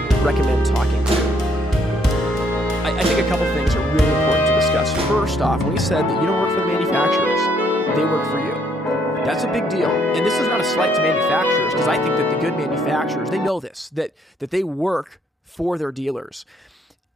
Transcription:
Already playing: C3 D#3 D4 D#4 F4 G#4 A#4 C5 D5
0.09 C2 C3 F3 G#3 D#4 F4 G4, kick, ride
0.13 D#4
0.43 ride
0.76 ride
1.06 G#3 D#4 F4 G4, clap, ride
1.10 snare
1.39 C5 D#5 F5, ride
1.72 A1 A#4 D#5 G5, kick, ride
1.90 G4 C5
2.04 A#1 A#2 A#3 C4 D#4 G4 G#4 A#4, kick, ride
2.12 G#4
2.37 ride
2.70 ride
3.02 C4 D#4 G#4 A#4 C5, snare, clap, ride
3.34 ride
3.66 D2 D5, kick, ride
3.98 D#2 D#3 A#3 C4 D#4 F4 G4 C5 D#5, kick, ride
4.02 G4 A#4
4.07 G4
4.31 ride
4.64 ride
4.95 C#2 B2 C#3 F3 C#4 F4 A4 B5, snare, clap
5.44 mid tom
5.60 F1, mid tom
5.77 floor tom
5.91 F#3 A3 C#4 E4 F#4 G#5
5.95 C#4 E4 A4
6.88 C#4 E4 F#4 G#4 A#4
6.92 C#5
6.98 B4
7.24 B4
7.57 A4
7.86 A2 D#3 A3 B3 C#4 D#4 G#4 B4
8.83 C4 D#4 G#4 A4 B4
8.89 C#4
9.15 A4 B4 D#5 E5 G#5
9.32 A4 C#5 D#5 F#5
9.47 G#4 B4 C#5 E5
9.62 F#4 G#4 B4 C#5
9.80 E3 G#3 B3 D#4 F#4 G#4 A4 B4 D#5
9.90 B4
10.76 D#4 E4 F#4 G#4 C5 D#5
10.85 C#5
11.10 C#5
11.42 B4
11.72 B2 D#3 A3 B3 C#4 D#4 F#4 A4 B4
11.77 C#4 D#4
12.71 C#4 D4 F#4 A4 C#5
12.78 D#4
13.03 C#5 F#5
13.34 A5

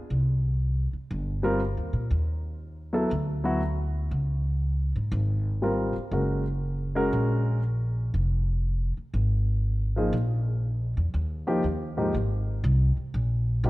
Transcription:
0.10 C2
0.93 muted upright bass stroke
1.11 G1
1.43 G3 C4 F4 A#4
1.77 D#2
1.93 A#2
2.11 D#2
2.93 F#3 B3 E4 A4
3.11 D2
3.44 F#3 B3 E4 F#4
4.11 C#2
4.96 G#2
5.12 G#1
5.62 G3 C4 F4 A#4
5.96 muted upright bass stroke
6.11 F#1 G#3 C#4 F#4 A#4
6.95 G#3 C#4 F#4 A#4
7.13 A#1
8.14 F1
8.97 muted upright bass stroke
9.14 G#1
9.96 F3 A#3 D#4 G#4
10.13 A#1
10.97 E2
11.14 D#2
11.47 F3 A#3 D#4 G4
11.64 D#2
11.97 G#2 F3 A#3 D#4 G4
12.14 G#1
12.64 C2
12.97 muted upright bass stroke
13.14 A#1
13.64 G#1 F3 A#3 D#4 G4

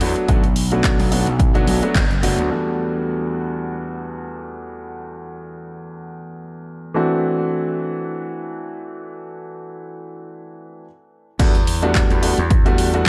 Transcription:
0.01 E2 F#3 A3 B3 D4 F#4, open hi-hat
0.16 closed hi-hat
0.28 B1 F#3 A3 B3 D4 F#4, kick, closed hi-hat
0.44 closed hi-hat
0.56 open hi-hat
0.72 F#3 A3 B3 D4 F#4, closed hi-hat
0.84 kick, clap, closed hi-hat
0.99 B1, open hi-hat
1.11 F#3 A3 B3 D4 F#4, open hi-hat
1.27 B1, closed hi-hat
1.39 kick, closed hi-hat
1.54 F#3 A3 B3 D4 F#4, closed hi-hat
1.67 B1, open hi-hat
1.82 F#3 A3 B3 D4 F#4, muted slap bass stroke, closed hi-hat
1.95 F#1, kick, clap, closed hi-hat
2.11 closed hi-hat
2.23 F#1 F#3 A3 B3 D4 F#4, open hi-hat
2.38 D2, closed hi-hat
2.50 E2 G3 A3 B3 D4 F#4
6.94 E3 A3 C4 D4 F#4
11.39 E2 G3 A3 B3 D4 F#4, kick, closed hi-hat, crash
11.55 closed hi-hat
11.67 open hi-hat
11.82 G3 A3 B3 D4 F#4, closed hi-hat
11.95 kick, clap, closed hi-hat
12.10 E2, closed hi-hat
12.22 G3 A3 B3 D4 F#4, open hi-hat
12.38 E2, closed hi-hat
12.50 kick, closed hi-hat
12.65 G3 A3 B3 D4 F#4, closed hi-hat
12.78 open hi-hat
12.93 G3 A3 B3 D4 F#4, closed hi-hat

